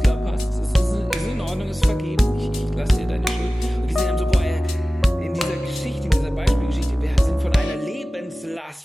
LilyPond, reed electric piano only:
\new Staff \with { instrumentName = "Reed electric piano" } { \time 6/8 \key gis \dorian \tempo 4. = 56 << { dis''4 <eis' cis''>8 <dis' b'>4 <dis' b'>8 | gis'4 <ais fis'>8 <ais fis'>4 <fis' dis''>8~ | <fis' dis''>4 <eis' cis''>8 <dis' bis'>4 <cis' ais'>8 | b'4 <e' cis''>8 <fis' d''>4 r8 | } \\ { <ais b fis'>8 r2 r8 | <ais b fis'>2 <ais b fis'>8 r8 | <dis cis' eis'>4. r4. | <a cis' d'>8 r4 <a d' cis''>8 r4 | } >> }